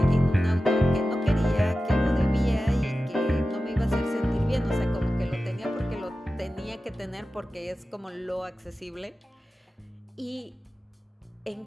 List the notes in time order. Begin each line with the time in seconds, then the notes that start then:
Already playing: A3 D#4 F4 G4 C5
0.03 F1
0.34 F2
0.65 A3 D#4 F4 G4 C5
0.81 F1
1.27 A1 A4
1.44 C5
1.58 F2 D#5
1.75 F5
1.89 C2 A#3 D4 D#4 G4 C5
2.05 B1
2.20 C2
2.67 C2
2.82 C3
3.14 A#3 D4 D#4 G4 C5
3.29 D2
3.76 C2
3.91 A#3 D4 D#4 G4 A#4
4.23 A#1
4.38 G#1
4.54 A1
4.70 A#1 A#3 D4 F4 A4 C5
5.01 A#1
5.32 A#2
5.64 A#3 D4 F4 A4 D5
5.80 A#1
5.95 A#5
6.10 A5
6.26 D2 G5
6.41 F5
6.56 B1 B3 D4 F4 G#4 C#5
6.88 A#1
7.04 B1
7.18 C2 A#3 D4 D#4 G4 C5
7.67 C2
7.82 C3
8.14 A#3 D4 D#4 G4 C5
8.29 C2
8.45 C3
8.76 C3
8.92 A#2 A#3 D4 D#4 G4 C5
9.07 C2 A#3 C#4 E4 G4 C5
9.39 A#1
9.54 B1